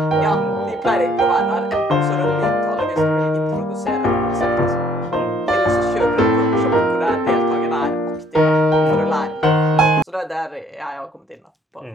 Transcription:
0.00 0.21 D#3 medium
0.00 0.31 D#4 medium
0.00 0.10 A#4 medium
0.11 0.79 A#4 medium
0.11 0.83 G5 medium
0.31 0.59 G3 soft
0.31 0.60 A#3 soft
0.85 1.29 A#2 medium
0.85 1.17 G#4 medium
0.85 1.19 F5 medium
1.19 1.69 A#4 medium
1.19 1.72 G5 medium
1.38 1.67 G3 soft
1.38 1.67 A#3 soft
1.72 1.89 G4 medium
1.72 1.90 D#5 medium
1.90 2.35 D3 medium
1.90 2.23 F4 medium
1.90 2.25 C5 medium
2.24 2.42 D4 soft
2.24 2.43 A#4 medium
2.42 2.72 G#3 soft
2.42 2.72 A#3 soft
2.42 2.76 F4 medium
2.42 2.78 D5 medium
2.79 2.97 D#4 medium
2.79 2.97 C5 medium
2.96 3.42 D#3 medium
2.96 3.47 D#4 soft
2.96 3.51 A#4 medium
3.52 3.81 G3 soft
3.52 3.81 A#3 soft
3.87 4.04 C4 medium
3.87 4.05 G#4 medium
4.04 4.47 A#1 medium
4.04 4.47 A#2 medium
4.04 4.38 A#3 soft
4.04 4.40 G4 medium
4.41 5.09 F4 medium
4.41 5.12 D5 medium
4.58 5.01 F1 medium
4.58 5.01 F2 medium
5.12 5.41 F3 soft
5.12 5.42 A#3 soft
5.12 5.46 D#4 medium
5.12 5.48 C5 medium
5.48 5.98 F4 medium
5.48 6.01 D5 medium
5.65 6.09 A#1 medium
5.65 6.09 A#2 medium
6.00 6.18 D4 medium
6.00 6.19 A#4 medium
6.18 6.64 A2 medium
6.18 6.52 C4 medium
6.18 6.54 A4 medium
6.53 6.72 A#3 soft
6.53 6.72 G4 medium
6.72 7.02 F3 soft
6.72 7.02 C4 soft
6.72 7.06 D#4 medium
6.72 7.08 A#4 medium
7.08 7.26 C4 medium
7.08 7.27 A4 medium
7.26 7.72 A#2 medium
7.26 7.77 A#3 medium
7.26 7.81 G4 medium
7.82 8.11 F3 soft
7.82 8.11 A#3 soft
7.82 8.11 D4 soft
8.35 8.81 D#3 medium
8.35 8.69 D#4 medium
8.35 8.70 A#4 medium
8.72 9.40 A#4 medium
8.72 9.43 G5 medium
8.90 9.19 G3 soft
8.90 9.19 A#3 soft
8.90 9.19 D#4 medium
9.43 9.88 D#3 medium
9.43 9.76 C5 medium
9.43 9.78 F#5 medium
9.79 10.02 C5 medium
9.79 10.02 G#5 loud
9.97 10.02 A3 soft
9.97 10.02 C4 soft
9.97 10.02 D#4 soft

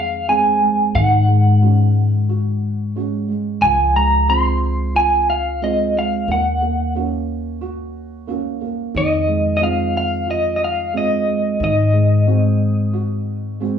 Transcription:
0.00 0.90 F2 medium
0.00 0.93 D#3 medium
0.00 0.27 G#3 medium
0.00 0.27 C4 medium
0.00 0.28 G#4 medium
0.00 0.29 F5 loud
0.28 0.60 G#3 medium
0.28 1.02 C4 medium
0.28 1.02 G#4 medium
0.28 0.91 G#5 medium
0.62 1.01 G#3 medium
0.95 3.58 G#2 medium
0.95 3.62 D#3 medium
0.95 2.91 F#5 medium
1.28 1.60 G#3 medium
1.61 2.94 G#3 medium
1.61 2.95 C#4 medium
1.61 2.28 F#4 medium
2.29 2.95 F#4 medium
2.95 3.27 G#3 medium
2.95 3.69 C#4 medium
2.95 3.69 F#4 medium
3.29 3.69 G#3 medium
3.62 6.25 C#2 medium
3.62 6.29 F3 medium
3.62 3.96 G#5 loud
3.96 4.27 G#3 medium
3.96 4.27 A#5 medium
4.28 5.60 G#3 medium
4.28 5.61 C4 medium
4.28 4.93 F4 medium
4.28 4.96 C6 loud
4.95 5.62 F4 medium
4.95 5.27 G#5 medium
5.30 5.60 F5 medium
5.62 5.94 G#3 medium
5.62 6.35 C4 medium
5.62 6.36 F4 medium
5.62 5.97 D#5 medium
5.95 6.29 G#3 soft
5.95 6.31 F5 medium
6.28 8.90 D#2 medium
6.28 6.60 A#3 medium
6.28 6.93 F#5 medium
6.62 6.94 A#3 medium
6.95 8.26 A#3 medium
6.95 8.26 C#4 medium
6.95 7.60 F#4 medium
7.61 8.27 F#4 medium
8.27 8.60 A#3 medium
8.27 9.01 C#4 medium
8.27 9.01 F#4 medium
8.61 9.01 A#3 medium
8.94 11.56 F2 medium
8.94 11.58 D#3 medium
8.94 9.56 D#5 medium
9.27 9.59 G#3 medium
9.57 9.62 D#5 medium
9.61 10.92 G#3 medium
9.61 10.92 C4 medium
9.61 10.25 F4 medium
9.61 9.96 F5 loud
9.97 10.30 F5 loud
10.27 10.93 F4 medium
10.27 10.53 D#5 medium
10.56 10.62 D#5 medium
10.64 10.93 F5 loud
10.93 11.25 G#3 medium
10.93 11.67 C4 medium
10.93 11.67 F4 medium
10.97 11.63 D#5 medium
11.26 11.66 G#3 medium
11.60 13.79 G#2 medium
11.60 13.79 D#3 medium
11.64 13.79 D#5 medium
11.93 12.25 G#3 medium
12.27 13.59 G#3 medium
12.27 13.60 C4 medium
12.27 12.92 F#4 medium
12.93 13.60 F#4 medium
13.60 13.79 G#3 medium
13.60 13.79 C4 medium
13.60 13.79 F#4 medium

